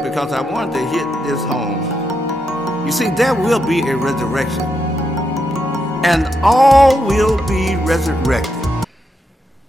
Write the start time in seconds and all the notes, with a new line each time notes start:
Already playing: D#3 A#4 F#5
0.00 F3 D#4 F#5
0.37 D#3 G#5
0.56 A#3 A#5
0.75 D#3 B5
0.94 D#4 C#6
1.14 D#3 B5
1.33 F3
1.52 D#3 F#5
1.91 D#3 G#5
2.10 A#3 A#5
2.29 D#3 B5
2.48 D#4 C#6
2.67 D#3 A#5
2.87 F4
3.05 D#2 F3 C#4 G#4 F#5
3.44 D#2 G#5
3.63 G#3 A#5
3.83 D#2 B5
4.02 C#4 C#6
4.21 D#2 B5
4.40 F3
4.60 D#2 F#5
4.98 D#2 G#5
5.17 G#3 A#5
5.37 D#2 B5
5.56 C#4 C#6
5.75 D#2 A#5
5.95 F4
6.13 D#2 D#3 F3 D#4 A#4 F#5, kick, closed hi-hat
6.32 closed hi-hat
6.52 D#3 G#5, closed hi-hat
6.71 D#2 A#3 A#5, kick, closed hi-hat
6.90 D#3 B5, cross-stick, snare, closed hi-hat
7.09 D#2 D#4 C#6, kick, closed hi-hat
7.29 D#2 D#3 B5, kick, closed hi-hat
7.38 cross-stick
7.48 D#2 F3, kick, closed hi-hat
7.67 D#3 F#5, closed hi-hat
7.86 open hi-hat
8.06 D#3 G#5, closed hi-hat
8.25 D#2 A#3 A#5, kick, closed hi-hat
8.44 D#3 B5, cross-stick, snare, closed hi-hat
8.63 A#2 D#4 C#6, kick, closed hi-hat